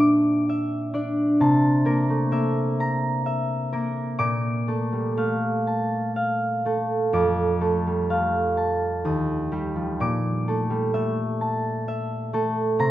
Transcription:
0.00 1.44 A#2 medium
0.00 0.92 D4 medium
0.00 0.93 D5 medium
0.00 0.48 E5 medium
0.00 0.60 F5 medium
0.00 1.39 A5 medium
0.00 3.90 D6 medium
0.49 2.31 E5 medium
0.94 4.84 D4 medium
0.94 4.84 D5 medium
1.40 4.24 C3 medium
1.40 5.31 A5 medium
1.85 2.30 A#3 medium
1.85 3.71 A#4 medium
2.10 2.48 A3 soft
2.31 3.72 A#3 medium
2.31 3.25 E5 medium
2.80 6.70 A#5 medium
3.26 4.24 E5 medium
3.72 7.18 A#3 medium
3.72 7.18 A#4 medium
4.19 7.18 A#2 medium
4.19 7.12 D6 medium
4.68 5.16 A3 medium
4.68 6.65 A4 soft
4.92 5.34 G3 soft
5.17 6.64 A3 medium
5.17 6.15 F5 medium
5.67 8.56 A5 medium
6.16 8.09 F5 soft
6.65 7.59 A3 soft
6.65 7.60 A4 medium
7.13 9.08 F2 medium
7.13 9.07 D6 medium
7.60 8.09 A3 soft
7.60 9.08 A4 soft
7.87 8.26 G3 soft
8.10 9.08 A3 soft
8.10 12.00 F5 medium
8.57 9.08 A5 medium
9.05 10.02 D#2 medium
9.05 10.03 D#6 medium
9.52 10.02 G3 soft
9.52 10.02 G4 medium
9.75 10.15 F3 soft
10.00 12.83 A#2 medium
10.00 12.83 D6 medium
10.48 10.93 A3 soft
10.48 12.32 A4 medium
10.70 11.10 G3 soft
10.94 12.32 A3 medium
10.94 11.87 E5 medium
11.41 12.82 A5 medium
11.88 12.90 E5 medium
12.33 12.82 A3 medium
12.33 12.82 A4 medium
12.79 12.90 C3 medium
12.79 12.90 A#5 medium

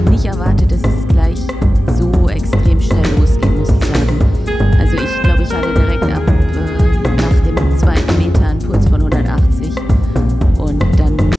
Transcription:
0.07 0.43 G#1 loud
0.07 2.12 G#3 medium
0.07 2.12 C4 medium
0.07 2.12 G4 medium
0.07 kick loud
0.07 low conga medium
0.07 shaker medium
0.20 shaker medium
0.32 high conga medium
0.32 shaker loud
0.46 0.81 G1 medium
0.46 shaker medium
0.58 kick loud
0.58 low conga medium
0.58 shaker medium
0.72 high conga medium
0.72 shaker medium
0.84 1.32 G#1 medium
0.84 cross-stick medium
0.84 shaker medium
0.98 shaker medium
1.10 kick loud
1.10 shaker medium
1.24 high conga medium
1.24 shaker soft
1.36 high conga medium
1.36 shaker loud
1.49 cross-stick medium
1.49 shaker soft
1.62 1.85 G1 loud
1.62 kick loud
1.62 high conga medium
1.62 low conga medium
1.62 shaker medium
1.75 shaker medium
1.88 2.11 A#1 medium
1.88 high conga medium
1.88 low conga medium
1.88 shaker loud
2.01 shaker medium
2.13 2.49 F#1 loud
2.13 4.19 F#3 medium
2.13 4.19 F4 medium
2.13 4.19 G#4 medium
2.13 4.19 A#4 medium
2.13 kick loud
2.13 low conga medium
2.13 shaker medium
2.27 shaker medium
2.39 high conga medium
2.39 shaker loud
2.52 2.88 F#1 medium
2.52 cross-stick loud
2.52 shaker medium
2.65 kick loud
2.65 low conga medium
2.65 shaker medium
2.79 high conga medium
2.79 shaker medium
2.91 3.39 F1 loud
2.91 cross-stick medium
2.91 shaker medium
3.04 snare medium
3.04 shaker medium
3.17 kick loud
3.17 shaker medium
3.30 high conga medium
3.30 shaker soft
3.43 3.67 F#1 medium
3.43 cross-stick loud
3.43 high conga medium
3.43 shaker loud
3.56 shaker soft
3.69 3.92 G#1 loud
3.69 kick loud
3.69 high conga medium
3.69 low conga medium
3.69 shaker medium
3.82 snare medium
3.82 shaker medium
3.95 4.18 A#1 medium
3.95 snare medium
3.95 open hi-hat medium
3.95 high conga medium
3.95 low conga medium
3.95 shaker medium
4.08 cross-stick medium
4.08 shaker medium
4.20 4.56 G#1 loud
4.20 6.00 G#3 medium
4.20 6.00 C4 medium
4.20 6.00 G5 medium
4.20 kick loud
4.20 low conga medium
4.20 shaker medium
4.34 shaker medium
4.46 5.00 G#4 loud
4.46 high conga medium
4.46 shaker loud
4.59 5.00 G1 medium
4.59 shaker medium
4.72 kick loud
4.72 low conga medium
4.72 shaker medium
4.86 high conga medium
4.86 shaker medium
4.98 5.46 A#1 medium
4.98 5.24 C5 loud
4.98 cross-stick medium
4.98 shaker medium
5.12 shaker soft
5.24 5.36 C5 loud
5.24 kick loud
5.24 shaker medium
5.37 high conga medium
5.37 shaker soft
5.50 6.11 A#4 loud
5.50 high conga medium
5.50 shaker loud
5.63 cross-stick medium
5.63 shaker soft
5.76 5.99 G#1 medium
5.76 kick loud
5.76 high conga medium
5.76 low conga medium
5.76 shaker medium
5.89 shaker medium
6.01 6.25 D#2 loud
6.01 8.32 D#3 medium
6.01 8.32 C#4 medium
6.01 8.32 F4 medium
6.01 8.32 G#4 medium
6.01 high conga medium
6.01 low conga medium
6.01 shaker loud
6.15 8.05 G#4 medium
6.15 shaker medium
6.27 6.68 D#2 loud
6.27 kick loud
6.27 low conga medium
6.27 shaker medium
6.41 shaker medium
6.53 high conga medium
6.53 shaker loud
6.67 7.02 C2 medium
6.67 shaker medium
6.79 kick loud
6.79 low conga medium
6.79 shaker medium
6.93 high conga medium
6.93 shaker medium
7.05 7.53 A#1 loud
7.05 cross-stick medium
7.05 shaker medium
7.19 snare medium
7.19 shaker medium
7.31 kick loud
7.31 shaker medium
7.45 high conga medium
7.45 shaker soft
7.57 7.80 C#2 loud
7.57 cross-stick loud
7.57 high conga medium
7.57 shaker loud
7.71 shaker soft
7.83 8.06 D#2 medium
7.83 kick medium
7.83 high conga medium
7.83 low conga medium
7.83 shaker medium
7.97 snare medium
7.97 shaker medium
8.09 8.32 F2 medium
8.09 snare medium
8.09 high conga medium
8.09 low conga medium
8.09 shaker medium
8.22 shaker medium
8.35 8.70 G#1 loud
8.35 10.39 G#3 medium
8.35 10.39 C4 medium
8.35 10.39 G4 medium
8.35 kick loud
8.35 low conga medium
8.35 shaker medium
8.48 shaker medium
8.60 high conga medium
8.60 shaker loud
8.74 9.09 G1 loud
8.74 shaker medium
8.86 kick loud
8.86 low conga medium
8.86 shaker medium
9.00 high conga medium
9.00 shaker medium
9.12 9.60 A#1 medium
9.12 cross-stick medium
9.12 shaker medium
9.26 shaker soft
9.38 kick loud
9.38 shaker medium
9.51 high conga medium
9.51 shaker soft
9.64 high conga medium
9.64 shaker loud
9.77 cross-stick medium
9.77 shaker soft
9.89 10.13 G#1 medium
9.89 kick loud
9.89 high conga medium
9.89 low conga medium
9.89 shaker medium
10.03 shaker medium
10.16 10.39 A#1 loud
10.16 high conga medium
10.16 low conga medium
10.16 shaker loud
10.29 shaker medium
10.41 10.77 F#1 loud
10.41 11.36 F#3 medium
10.41 11.36 F4 medium
10.41 11.36 G#4 medium
10.41 11.36 A#4 medium
10.41 kick loud
10.41 low conga medium
10.41 shaker medium
10.55 shaker medium
10.67 high conga medium
10.67 shaker loud
10.80 11.15 F1 medium
10.80 cross-stick loud
10.80 shaker medium
10.93 kick loud
10.93 low conga medium
10.93 shaker medium
11.07 high conga medium
11.07 shaker medium
11.19 11.36 F1 medium
11.19 cross-stick medium
11.19 shaker medium
11.32 snare medium
11.32 shaker medium

